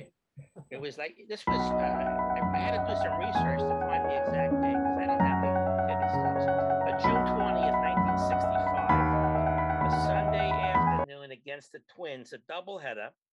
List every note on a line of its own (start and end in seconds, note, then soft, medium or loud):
1.47 2.39 B1 medium
1.47 1.66 B5 medium
1.59 1.78 F#5 soft
1.71 1.89 D#5 soft
1.83 2.01 F#5 medium
1.95 2.06 E5 soft
2.07 2.25 F#5 medium
2.19 2.37 B5 soft
2.30 2.48 F#5 medium
2.42 2.61 F#2 soft
2.42 2.60 B5 soft
2.54 2.72 F#5 medium
2.65 2.84 D#5 soft
2.77 2.96 F#5 soft
2.89 3.00 E5 soft
3.01 3.19 F#5 medium
3.12 3.30 B5 soft
3.23 3.35 F#5 medium
3.35 4.24 E2 medium
3.35 3.53 G#5 medium
3.47 3.65 C#5 soft
3.58 3.76 G#4 medium
3.70 3.88 G#5 soft
3.81 3.93 F#5 soft
3.92 4.11 G#5 medium
4.04 4.23 C#5 medium
4.16 4.34 G#5 soft
4.27 5.17 E2 soft
4.27 4.45 C#5 medium
4.39 4.57 G#5 soft
4.51 4.69 C#4 soft
4.51 4.69 C#5 soft
4.63 4.81 G#5 medium
4.74 4.85 F#5 medium
4.85 5.03 G#5 soft
4.97 5.15 C#5 soft
5.08 5.20 G#5 medium
5.20 6.10 F#2 medium
5.20 5.38 A#5 medium
5.32 5.50 F#5 soft
5.43 5.62 C#5 medium
5.55 5.74 F#5 medium
5.66 5.78 E5 medium
5.79 5.97 F#5 medium
5.90 6.08 A#5 medium
6.02 6.20 F#5 medium
6.13 6.31 C#3 soft
6.13 6.32 A#5 medium
6.25 6.43 F#5 medium
6.36 6.54 C#5 medium
6.48 6.66 F#5 medium
6.58 6.70 E5 soft
6.70 6.88 F#5 medium
6.81 7.00 A#5 medium
6.93 7.05 F#5 medium
7.04 7.94 B1 medium
7.04 7.23 B5 medium
7.16 7.35 F#5 medium
7.28 7.47 D#5 medium
7.40 7.58 F#5 medium
7.51 7.63 E5 soft
7.63 7.81 F#5 medium
7.74 7.92 B5 medium
7.86 8.04 F#5 medium
7.97 8.15 F#2 medium
7.97 8.15 B5 medium
8.08 8.27 F#5 medium
8.20 8.38 D#5 medium
8.32 8.50 F#5 medium
8.44 8.55 E5 medium
8.55 8.73 F#5 medium
8.67 8.84 B5 medium
8.77 8.89 F#5 medium
8.89 9.78 D#2 medium
8.89 9.07 B5 medium
9.00 9.18 F#5 medium
9.12 9.30 D#5 medium
9.23 9.42 F#5 medium
9.35 9.46 E5 soft
9.47 9.65 F#5 medium
9.58 9.76 B5 medium
9.70 9.88 F#5 medium
9.81 10.72 D#2 medium
9.81 9.99 B5 medium
9.93 10.11 F#5 medium
10.04 10.23 D#5 medium
10.16 10.35 F#5 medium
10.28 10.39 E5 medium
10.39 10.58 F#5 medium
10.51 10.70 B5 medium
10.63 10.75 F#5 medium
10.75 11.04 E2 medium
10.75 10.94 B5 medium
10.87 11.04 G#5 medium
10.99 11.04 C#5 medium